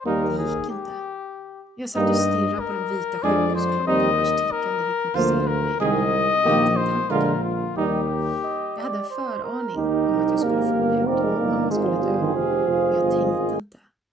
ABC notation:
X:1
M:3/4
L:1/16
Q:1/4=93
K:Eb
V:1 name="Cornet"
B2 A2 G6 z2 | e4 B4 d2 c2 | e4 B4 c2 B2 | e6 c2 B2 F2 |
G8 z4 | B8 d4 | c4 f4 e4 |]
V:2 name="Trumpet"
E2 z8 z2 | E2 z6 A2 z2 | E2 z6 F2 z2 | A2 z2 G2 z2 F2 z2 |
E2 z2 e2 d2 c2 B2 | G4 B4 B4 | A12 |]
V:3 name="French horn"
B,2 z8 z2 | B,2 z6 D2 z2 | C2 z6 B,2 z2 | A,2 z2 B,2 z2 A,2 z2 |
G,2 z8 z2 | z4 G4 E4 | F4 G2 F6 |]
V:4 name="Trombone" clef=bass
G,2 z8 z2 | G,2 z6 A,2 z2 | G,2 z6 F,2 z2 | E,2 z2 E,2 z2 D,2 z2 |
E,2 z8 z2 | E4 B,4 C A, B,2 | A, F, G, E, F,6 z2 |]
V:5 name="Tuba" clef=bass
E,,4 z8 | G,,4 z4 F,,4 | E,,4 z4 D,,4 | C,,4 B,,,4 B,,,4 |
E,,4 z8 | E,,2 C,,2 A,,,2 G,,,2 F,,,2 G,,,2 | A,,,2 G,,,2 F,,,2 F,,,2 G,,,2 A,,,2 |]